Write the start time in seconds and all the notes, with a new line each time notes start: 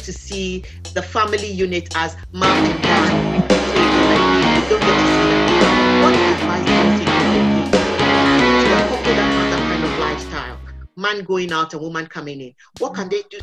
0.32 closed hi-hat
0.85 closed hi-hat
1.38 closed hi-hat
1.91 closed hi-hat
2.43 G#1 G#2 D#3, kick, crash
2.57 G#1 G#2 D#3
2.70 muted distorted electric guitar stroke, muted overdriven electric guitar stroke, muted fingered electric bass stroke
2.83 A#1 A#2 F3, kick
2.96 G#1 G#2 D#3, crash
3.10 G#1 G#2 D#3
3.50 snare, crash
3.75 G#1 G#2 D#3 G#3, kick
3.90 snare
4.03 crash
4.15 F#2 F#3 C#4 F#4, kick
4.42 D#2 D#3 A#3, kick
4.55 muted distorted electric guitar stroke, muted fingered electric bass stroke, muted overdriven electric guitar stroke, kick, crash
4.81 G#1 G#2 D#3 G#3, kick
5.08 crash
5.48 A#1 A#2 F3, kick
5.60 B1 B2 F#3 B3, snare, crash
6.01 snare
6.13 A#1 A#2 F3, kick, crash
6.27 muted distorted electric guitar stroke, muted overdriven electric guitar stroke, muted fingered electric bass stroke
6.40 G#1 G#2 D#3
6.66 C#2 C#3 G#3, kick, crash
6.79 C#2 C#3 G#3
6.93 muted distorted electric guitar stroke, muted fingered electric bass stroke, muted overdriven electric guitar stroke
7.06 D#2 D#3 A#3, kick
7.19 C#2 C#3 G#3, crash
7.32 C#2 C#3 G#3
7.73 snare, crash
7.98 C#2 C#3 G#3 C#4, kick
8.13 snare
8.26 crash
8.38 B2 B3 F#4 B4, kick
8.64 G#2 G#3 D#4, kick
8.78 muted distorted electric guitar stroke, muted fingered electric bass stroke, muted overdriven electric guitar stroke, kick, crash
9.04 C#2 C#3 G#3 C#4, kick
9.31 crash
9.56 D#2 D#3 A#3 D#4, kick
9.84 C#2 C#3 G#3, snare
9.97 B1 B2 F#3
10.10 F#2 F#3 C#4 F#4, mid tom
10.37 C#2 C#3 G#3 C#4, kick
10.51 snare
10.62 D#2 D#3 A#3 D#4, snare
10.77 floor tom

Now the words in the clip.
to see the family unit as mom and dad right. at the table and eat. They don't get to see that. What advice do you think you can give to a couple that has that kind of lifestyle? Man going out and woman coming in. What can they do